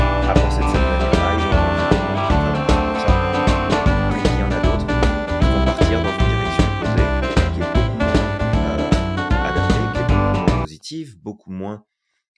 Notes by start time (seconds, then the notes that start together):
Already playing: B1 G2 E3 G3 B3 D4 D5 G5 B5
0.00 G4
0.21 G2 E3 G3 B3 D4 G4 D5 F#5 G5 B5, snare
0.35 B1 G2 D3 G3 B3 D4 G4 D5 B5, kick, snare, hi-hat pedal
0.60 G2 D3 G3 B3 D4 G4 D5 G5 A5 B5, snare
0.68 snare
0.74 C2 C3 G3 C4 E4 G4 E5 G5 C6, kick, snare
1.00 C3 G3 C4 E4 G4 E5 G5 D6, snare
1.13 E2 C3 G3 C4 E4 G4 E5 G5 D6, kick, snare, hi-hat pedal
1.38 C3 G3 C4 E4 G4 E5 G5 D6, snare
1.52 E2 C3 G3 A3 C4 D4 E4 G4 E5 G5 A5, kick, snare
1.77 C3 A3 C4 E4 G4 E5 G5 B5, snare
1.90 G2 C3 G3 C4 E4 G4 E5 C6, kick, snare, hi-hat pedal
2.15 C3 G3 C4 E4 G4 E5 G5 C6, snare
2.23 snare
2.29 D2 D3 F#3 A3 C4 D4 A4 D5 F#5 A5, kick, snare
2.54 D3 A3 C4 D4 A4 D5 F#5 A5, snare
2.69 D2 D3 F#3 A3 C4 D4 A4 D5 F#5 A5, kick, snare, hi-hat pedal
2.94 D3 A3 C4 D4 A4 D5 F#5 A5, snare
3.08 F#2 D3 F#3 B3 C4 D4 A4 D5 F#5 B5, kick, snare
3.33 D3 B3 C4 D4 A4 D5 F#5 A5, snare
3.47 F#1 D3 F#3 A3 C4 D4 A4 D5 F#5 C6, kick, snare, hi-hat pedal
3.72 D3 A3 C4 D4 A4 D5 F#5 A5, snare
3.86 G1 G2 D3 G3 B3 D4 G4 D5 G5 B5, kick, snare
4.11 G3 B3 D4 G4 D5 G5 B5, snare
4.18 snare
4.25 B1 G3 B3 D4 G4 D5 G5 A5, kick, snare, hi-hat pedal
4.50 G3 B3 D4 G4 D5 G5 B5, snare
4.63 E1 G2 D3 G3 B3 D4 E4 G4 D5 G5 D6, kick, snare
4.88 B1 G3 B3 D4 G4 D5 G5 B5, snare
5.03 D2 G3 B3 D4 G4 D5 G5 B5, kick, snare, hi-hat pedal
5.27 E2 G3 B3 D4 G4 D5 G5 B5, snare
5.40 C2 C3 G3 C4 E4 E5 G5 C6, kick, snare
5.44 G4
5.66 C4 E4 G4 E5 G5 C6, snare
5.78 E2 G3 C4 E4 E5 C6, kick, snare, hi-hat pedal
5.82 E4 G4
6.04 E4 G4 E5 G5 C6, snare
6.08 C4
6.18 A1 C3 G3 C4 E4 G4 E5 G5 C6, kick, snare
6.44 E2 C4 E4 G4 E5 G5 C6, snare
6.58 G2 G3 C4 E4 G4 E5 G5 C6, kick, snare, hi-hat pedal
6.82 A2 C4 D4 E4 G4 E5 G5 C6, snare
6.96 C2 C3 G3 C4 D4 E4 G4 E5 G5 B5, kick, snare
7.22 C4 E4 G4 E5 G5 C6, snare
7.30 snare
7.36 E2 G3 C4 E4 G4 E5 G5 B5, kick, snare, hi-hat pedal
7.61 C4 D4 E4 G4 E5 G5 C6, snare
7.74 A1 C3 G3 C4 E4 G4 E5 G5 C6, kick, snare
8.00 E2 C4 D4 E4 G4 E5 G5 C6, snare
8.07 snare
8.14 G2 G3 C4 E4 G4 E5 B5, kick, snare, hi-hat pedal
8.39 A2 C4 D4 E4 G4 E5 G5 C6, snare
8.53 D2 D3 F#3 C4 D4 E4 A4 D5 F#5 A5, kick, snare
8.77 C4 D4 E4 A4 D5 F#5 A5, snare
8.91 F#2 F#3 D4 E4 D5 A5, kick, snare, hi-hat pedal
8.95 A4
9.17 C4 D4 F#4 A4 D5 F#5 A5, snare
9.30 C2 D3 F#3 C4 D4 F#4 A4 D5 F#5 A5, kick, snare
9.56 F#2 C4 D4 A4 D5 F#5 A5, snare
9.63 snare
9.70 A2 F#3 C4 D4 A4 D5 F#5 A5, kick, snare, hi-hat pedal
9.94 B2 C4 D4 A4 D5 F#5 C6, snare
10.08 G1 G2 D3 G3 B3 D4 G4 D5 G5 B5, kick, snare
10.33 G2 D3 G3 B3 D4 G4 D5 G5 B5, snare
10.47 B1 G2 E3 G3 B3 D4 G4 D5 G5 D6, kick, snare, hi-hat pedal